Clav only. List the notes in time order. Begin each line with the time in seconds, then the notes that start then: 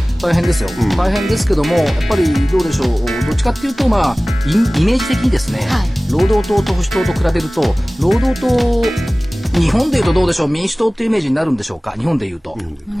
Already playing: A3 E4 F#4 A4
0.43 D#4 E4 F#4 G#4
1.15 D#4 E4 F#4 B4
1.63 D#4 E4 F#4 G#4
1.87 D#4 E4 F#4 G#4
2.00 D#4 E4 F#4 G#4
2.34 A3 E4 F#4 G#4
3.07 A3 E4 F#4 A4
4.27 A3 C#4 E4 G#4
4.99 A3 C#4 E4 A4
6.19 A3 E4 F#4 G#4
6.91 A3 E4 F#4 A4
8.11 D#4 E4 F#4 G#4
8.83 D#4 E4 F#4 B4
10.02 A3 E4 F#4 G#4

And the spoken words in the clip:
大変ですよ、大変ですけども、やっぱりどうでしょう、どっちかっていうと、まあ、イメージ的にですね、はい。労働党と保守党と比べると、労働党、日本でいうとどうでしょう、民主党っていうイメージになるんでしょうか、日本でいうと。